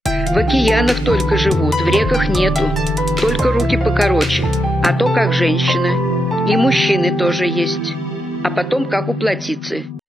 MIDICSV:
0, 0, Header, 1, 7, 480
1, 0, Start_track
1, 0, Tempo, 416667
1, 65, Time_signature, 4, 2, 24, 8
1, 11513, End_track
2, 0, Start_track
2, 0, Title_t, "Synth pluck"
2, 0, Program_c, 0, 84
2, 70, Note_on_c, 0, 79, 118
2, 1461, Note_off_c, 0, 79, 0
2, 1984, Note_on_c, 0, 83, 106
2, 2435, Note_off_c, 0, 83, 0
2, 2468, Note_on_c, 0, 79, 81
2, 2918, Note_off_c, 0, 79, 0
2, 2944, Note_on_c, 0, 76, 85
2, 3172, Note_off_c, 0, 76, 0
2, 3181, Note_on_c, 0, 81, 92
2, 3411, Note_off_c, 0, 81, 0
2, 11513, End_track
3, 0, Start_track
3, 0, Title_t, "Grand piano"
3, 0, Program_c, 1, 0
3, 62, Note_on_c, 1, 76, 86
3, 72, Note_on_c, 1, 64, 57
3, 248, Note_off_c, 1, 76, 0
3, 254, Note_off_c, 1, 64, 0
3, 301, Note_on_c, 1, 77, 89
3, 310, Note_on_c, 1, 65, 64
3, 487, Note_off_c, 1, 77, 0
3, 493, Note_off_c, 1, 65, 0
3, 547, Note_on_c, 1, 79, 80
3, 557, Note_on_c, 1, 67, 64
3, 731, Note_off_c, 1, 79, 0
3, 737, Note_off_c, 1, 67, 0
3, 780, Note_on_c, 1, 81, 85
3, 789, Note_on_c, 1, 69, 62
3, 966, Note_off_c, 1, 81, 0
3, 972, Note_off_c, 1, 69, 0
3, 1267, Note_on_c, 1, 83, 71
3, 1276, Note_on_c, 1, 71, 54
3, 1451, Note_off_c, 1, 83, 0
3, 1457, Note_off_c, 1, 71, 0
3, 1510, Note_on_c, 1, 81, 81
3, 1519, Note_on_c, 1, 69, 63
3, 1958, Note_off_c, 1, 81, 0
3, 1963, Note_off_c, 1, 69, 0
3, 1988, Note_on_c, 1, 83, 109
3, 1997, Note_on_c, 1, 71, 83
3, 2171, Note_off_c, 1, 83, 0
3, 2177, Note_off_c, 1, 71, 0
3, 2229, Note_on_c, 1, 84, 93
3, 2237, Note_on_c, 1, 72, 66
3, 2412, Note_off_c, 1, 84, 0
3, 2417, Note_off_c, 1, 72, 0
3, 2706, Note_on_c, 1, 86, 81
3, 2715, Note_on_c, 1, 74, 61
3, 2890, Note_off_c, 1, 86, 0
3, 2896, Note_off_c, 1, 74, 0
3, 2943, Note_on_c, 1, 79, 85
3, 2952, Note_on_c, 1, 67, 60
3, 3129, Note_off_c, 1, 79, 0
3, 3134, Note_off_c, 1, 67, 0
3, 3185, Note_on_c, 1, 81, 81
3, 3195, Note_on_c, 1, 69, 62
3, 3370, Note_off_c, 1, 81, 0
3, 3376, Note_off_c, 1, 69, 0
3, 3425, Note_on_c, 1, 83, 85
3, 3433, Note_on_c, 1, 71, 70
3, 3876, Note_off_c, 1, 83, 0
3, 3880, Note_off_c, 1, 71, 0
3, 3904, Note_on_c, 1, 84, 95
3, 3913, Note_on_c, 1, 72, 74
3, 4089, Note_off_c, 1, 84, 0
3, 4095, Note_off_c, 1, 72, 0
3, 4133, Note_on_c, 1, 76, 88
3, 4142, Note_on_c, 1, 64, 63
3, 4322, Note_off_c, 1, 76, 0
3, 4328, Note_off_c, 1, 64, 0
3, 4386, Note_on_c, 1, 77, 90
3, 4395, Note_on_c, 1, 65, 67
3, 4570, Note_off_c, 1, 77, 0
3, 4576, Note_off_c, 1, 65, 0
3, 4624, Note_on_c, 1, 79, 86
3, 4634, Note_on_c, 1, 67, 61
3, 4809, Note_off_c, 1, 79, 0
3, 4815, Note_off_c, 1, 67, 0
3, 5109, Note_on_c, 1, 81, 76
3, 5118, Note_on_c, 1, 69, 61
3, 5292, Note_off_c, 1, 81, 0
3, 5297, Note_off_c, 1, 69, 0
3, 5338, Note_on_c, 1, 79, 81
3, 5348, Note_on_c, 1, 67, 59
3, 5792, Note_off_c, 1, 79, 0
3, 5797, Note_off_c, 1, 67, 0
3, 5829, Note_on_c, 1, 81, 107
3, 5839, Note_on_c, 1, 69, 80
3, 6012, Note_off_c, 1, 81, 0
3, 6018, Note_off_c, 1, 69, 0
3, 6065, Note_on_c, 1, 83, 66
3, 6075, Note_on_c, 1, 71, 62
3, 6249, Note_off_c, 1, 83, 0
3, 6256, Note_off_c, 1, 71, 0
3, 6539, Note_on_c, 1, 84, 86
3, 6548, Note_on_c, 1, 72, 63
3, 6726, Note_off_c, 1, 84, 0
3, 6732, Note_off_c, 1, 72, 0
3, 6779, Note_on_c, 1, 83, 79
3, 6789, Note_on_c, 1, 71, 60
3, 7233, Note_off_c, 1, 83, 0
3, 7238, Note_off_c, 1, 71, 0
3, 7269, Note_on_c, 1, 81, 83
3, 7278, Note_on_c, 1, 69, 68
3, 7452, Note_off_c, 1, 81, 0
3, 7458, Note_off_c, 1, 69, 0
3, 7503, Note_on_c, 1, 79, 87
3, 7512, Note_on_c, 1, 67, 63
3, 7688, Note_off_c, 1, 79, 0
3, 7694, Note_off_c, 1, 67, 0
3, 7743, Note_on_c, 1, 67, 89
3, 9138, Note_off_c, 1, 67, 0
3, 11513, End_track
4, 0, Start_track
4, 0, Title_t, "Analog synth pad"
4, 0, Program_c, 2, 89
4, 65, Note_on_c, 2, 50, 88
4, 65, Note_on_c, 2, 64, 80
4, 65, Note_on_c, 2, 67, 98
4, 66, Note_on_c, 2, 59, 79
4, 3866, Note_off_c, 2, 50, 0
4, 3867, Note_off_c, 2, 59, 0
4, 3903, Note_on_c, 2, 48, 87
4, 3903, Note_on_c, 2, 55, 78
4, 5778, Note_off_c, 2, 67, 0
4, 5779, Note_off_c, 2, 64, 0
4, 5804, Note_off_c, 2, 55, 0
4, 5822, Note_on_c, 2, 57, 79
4, 5822, Note_on_c, 2, 67, 94
4, 5823, Note_on_c, 2, 65, 79
4, 7705, Note_off_c, 2, 48, 0
4, 7724, Note_off_c, 2, 57, 0
4, 7724, Note_off_c, 2, 65, 0
4, 7724, Note_off_c, 2, 67, 0
4, 7743, Note_on_c, 2, 50, 85
4, 7743, Note_on_c, 2, 59, 82
4, 7743, Note_on_c, 2, 64, 80
4, 7743, Note_on_c, 2, 67, 94
4, 11513, Note_off_c, 2, 50, 0
4, 11513, Note_off_c, 2, 59, 0
4, 11513, Note_off_c, 2, 64, 0
4, 11513, Note_off_c, 2, 67, 0
4, 11513, End_track
5, 0, Start_track
5, 0, Title_t, "Tine electric piano"
5, 0, Program_c, 3, 4
5, 63, Note_on_c, 3, 50, 88
5, 287, Control_c, 3, 64, 127
5, 306, Note_on_c, 3, 52, 82
5, 544, Note_on_c, 3, 62, 101
5, 1010, Note_off_c, 3, 50, 0
5, 1024, Note_on_c, 3, 50, 93
5, 1251, Note_off_c, 3, 52, 0
5, 1265, Note_on_c, 3, 52, 85
5, 1731, Note_off_c, 3, 50, 0
5, 1744, Note_off_c, 3, 62, 0
5, 1745, Note_on_c, 3, 50, 82
5, 1972, Note_off_c, 3, 50, 0
5, 1985, Note_on_c, 3, 50, 92
5, 2211, Note_off_c, 3, 52, 0
5, 2225, Note_on_c, 3, 52, 83
5, 2464, Note_on_c, 3, 62, 93
5, 2930, Note_off_c, 3, 50, 0
5, 2944, Note_on_c, 3, 50, 92
5, 3171, Note_off_c, 3, 52, 0
5, 3185, Note_on_c, 3, 52, 79
5, 3651, Note_off_c, 3, 50, 0
5, 3664, Note_off_c, 3, 62, 0
5, 3665, Note_on_c, 3, 50, 82
5, 3903, Note_on_c, 3, 48, 94
5, 3904, Note_off_c, 3, 50, 0
5, 3905, Note_off_c, 3, 52, 0
5, 3920, Control_c, 3, 64, 0
5, 4111, Control_c, 3, 64, 127
5, 4145, Note_on_c, 3, 52, 82
5, 4384, Note_on_c, 3, 72, 93
5, 4849, Note_off_c, 3, 48, 0
5, 4863, Note_on_c, 3, 48, 93
5, 5089, Note_off_c, 3, 52, 0
5, 5103, Note_on_c, 3, 52, 83
5, 5568, Note_off_c, 3, 48, 0
5, 5581, Note_on_c, 3, 48, 77
5, 5584, Note_off_c, 3, 72, 0
5, 5809, Note_off_c, 3, 48, 0
5, 5823, Note_on_c, 3, 48, 95
5, 5824, Note_off_c, 3, 52, 0
5, 5837, Control_c, 3, 64, 0
5, 6018, Control_c, 3, 64, 127
5, 6062, Note_on_c, 3, 53, 82
5, 6302, Note_on_c, 3, 60, 95
5, 6769, Note_off_c, 3, 48, 0
5, 6783, Note_on_c, 3, 48, 84
5, 7009, Note_off_c, 3, 53, 0
5, 7022, Note_on_c, 3, 53, 85
5, 7489, Note_off_c, 3, 48, 0
5, 7503, Note_off_c, 3, 60, 0
5, 7503, Note_on_c, 3, 48, 81
5, 7673, Note_on_c, 3, 50, 85
5, 7720, Note_on_c, 3, 52, 77
5, 7743, Note_off_c, 3, 53, 0
5, 7744, Note_off_c, 3, 48, 0
5, 7760, Control_c, 3, 64, 0
5, 7765, Note_on_c, 3, 55, 77
5, 7811, Note_on_c, 3, 59, 94
5, 7965, Control_c, 3, 64, 127
5, 11513, Note_off_c, 3, 50, 0
5, 11513, Note_off_c, 3, 52, 0
5, 11513, Note_off_c, 3, 55, 0
5, 11513, Note_off_c, 3, 59, 0
5, 11513, End_track
6, 0, Start_track
6, 0, Title_t, "808-style bass"
6, 0, Program_c, 4, 38
6, 64, Note_on_c, 4, 28, 112
6, 410, Note_off_c, 4, 28, 0
6, 426, Note_on_c, 4, 35, 112
6, 1024, Note_on_c, 4, 31, 103
6, 1041, Note_off_c, 4, 35, 0
6, 1145, Note_on_c, 4, 35, 102
6, 1162, Note_off_c, 4, 31, 0
6, 1259, Note_off_c, 4, 35, 0
6, 1265, Note_on_c, 4, 35, 109
6, 1625, Note_on_c, 4, 40, 100
6, 1643, Note_off_c, 4, 35, 0
6, 1739, Note_off_c, 4, 40, 0
6, 1744, Note_on_c, 4, 40, 106
6, 2320, Note_off_c, 4, 40, 0
6, 2343, Note_on_c, 4, 28, 106
6, 2689, Note_off_c, 4, 28, 0
6, 2704, Note_on_c, 4, 26, 102
6, 3303, Note_on_c, 4, 31, 98
6, 3320, Note_off_c, 4, 26, 0
6, 3603, Note_on_c, 4, 26, 104
6, 3620, Note_off_c, 4, 31, 0
6, 3889, Note_off_c, 4, 26, 0
6, 3903, Note_on_c, 4, 36, 107
6, 4249, Note_off_c, 4, 36, 0
6, 4264, Note_on_c, 4, 36, 110
6, 4864, Note_on_c, 4, 40, 102
6, 4882, Note_off_c, 4, 36, 0
6, 5092, Note_off_c, 4, 40, 0
6, 5105, Note_on_c, 4, 36, 105
6, 5565, Note_off_c, 4, 36, 0
6, 5584, Note_on_c, 4, 48, 105
6, 5815, Note_off_c, 4, 48, 0
6, 11513, End_track
7, 0, Start_track
7, 0, Title_t, "Drums"
7, 64, Note_on_c, 9, 42, 83
7, 179, Note_off_c, 9, 42, 0
7, 306, Note_on_c, 9, 42, 72
7, 421, Note_off_c, 9, 42, 0
7, 783, Note_on_c, 9, 42, 87
7, 899, Note_off_c, 9, 42, 0
7, 1023, Note_on_c, 9, 39, 92
7, 1024, Note_on_c, 9, 38, 115
7, 1026, Note_on_c, 9, 42, 99
7, 1138, Note_off_c, 9, 39, 0
7, 1139, Note_off_c, 9, 38, 0
7, 1141, Note_off_c, 9, 42, 0
7, 1382, Note_on_c, 9, 42, 91
7, 1497, Note_off_c, 9, 42, 0
7, 1743, Note_on_c, 9, 42, 78
7, 1858, Note_off_c, 9, 42, 0
7, 1984, Note_on_c, 9, 42, 83
7, 2099, Note_off_c, 9, 42, 0
7, 2225, Note_on_c, 9, 42, 74
7, 2340, Note_off_c, 9, 42, 0
7, 2703, Note_on_c, 9, 42, 88
7, 2818, Note_off_c, 9, 42, 0
7, 2945, Note_on_c, 9, 42, 101
7, 3061, Note_off_c, 9, 42, 0
7, 3302, Note_on_c, 9, 42, 90
7, 3417, Note_off_c, 9, 42, 0
7, 3422, Note_on_c, 9, 42, 76
7, 3537, Note_off_c, 9, 42, 0
7, 3543, Note_on_c, 9, 42, 83
7, 3658, Note_off_c, 9, 42, 0
7, 3663, Note_on_c, 9, 39, 85
7, 3665, Note_on_c, 9, 38, 104
7, 3779, Note_off_c, 9, 39, 0
7, 3780, Note_off_c, 9, 38, 0
7, 3784, Note_on_c, 9, 42, 80
7, 3900, Note_off_c, 9, 42, 0
7, 3904, Note_on_c, 9, 42, 82
7, 4019, Note_off_c, 9, 42, 0
7, 4144, Note_on_c, 9, 42, 72
7, 4260, Note_off_c, 9, 42, 0
7, 4623, Note_on_c, 9, 42, 87
7, 4738, Note_off_c, 9, 42, 0
7, 4862, Note_on_c, 9, 39, 87
7, 4864, Note_on_c, 9, 38, 111
7, 4865, Note_on_c, 9, 42, 102
7, 4978, Note_off_c, 9, 39, 0
7, 4979, Note_off_c, 9, 38, 0
7, 4981, Note_off_c, 9, 42, 0
7, 5221, Note_on_c, 9, 42, 92
7, 5336, Note_off_c, 9, 42, 0
7, 5582, Note_on_c, 9, 42, 82
7, 5697, Note_off_c, 9, 42, 0
7, 11513, End_track
0, 0, End_of_file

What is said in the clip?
В океанах только живут, в реках нету. Только руки покороче. А то как женщина. И мужчины тоже есть. А потом как у плотицы.